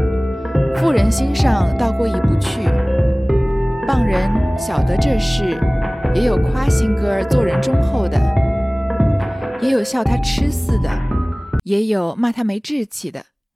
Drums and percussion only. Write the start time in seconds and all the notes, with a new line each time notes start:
0.13 closed hi-hat
0.24 closed hi-hat
0.34 closed hi-hat
0.45 cross-stick
0.54 kick, open hi-hat
0.76 clap, closed hi-hat
0.97 kick
1.18 closed hi-hat
1.39 kick, closed hi-hat
1.60 kick, closed hi-hat
1.81 closed hi-hat
2.03 closed hi-hat
2.14 cross-stick
2.23 kick, closed hi-hat
2.45 clap, closed hi-hat
2.66 kick, clap, closed hi-hat
2.77 clap
2.87 closed hi-hat
2.94 closed hi-hat
2.98 kick, closed hi-hat
3.09 open hi-hat
3.29 kick, closed hi-hat
3.51 closed hi-hat
3.62 closed hi-hat
3.72 closed hi-hat
3.83 cross-stick
3.92 kick, open hi-hat
4.14 clap, closed hi-hat
4.35 kick
4.56 closed hi-hat
4.77 kick, closed hi-hat
4.98 kick, closed hi-hat
5.19 closed hi-hat
5.41 closed hi-hat
5.52 cross-stick
5.61 kick, closed hi-hat
5.83 clap, closed hi-hat
6.04 kick, clap, closed hi-hat
6.25 closed hi-hat
6.36 kick
6.67 kick, closed hi-hat
6.89 closed hi-hat
7.00 closed hi-hat
7.10 closed hi-hat
7.21 cross-stick
7.31 kick, open hi-hat
7.52 clap, closed hi-hat
7.73 kick
7.94 closed hi-hat
8.15 kick, closed hi-hat
8.36 kick, closed hi-hat
8.57 closed hi-hat
8.79 closed hi-hat
8.90 cross-stick
8.99 kick, closed hi-hat
9.21 clap, closed hi-hat
9.42 clap, closed hi-hat
9.53 clap
9.63 closed hi-hat
9.70 closed hi-hat
9.77 closed hi-hat
9.85 open hi-hat
10.05 kick, closed hi-hat
10.26 closed hi-hat
10.38 kick
10.48 closed hi-hat
10.69 kick, closed hi-hat
10.74 closed hi-hat
10.80 closed hi-hat
10.85 closed hi-hat
10.90 clap, closed hi-hat
11.11 kick
11.32 closed hi-hat
11.53 kick, closed hi-hat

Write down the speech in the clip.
妇人心上倒过意不去，傍人晓得这事，也有夸新哥儿做人忠厚的，也有笑他痴似的，也有骂他没志气的，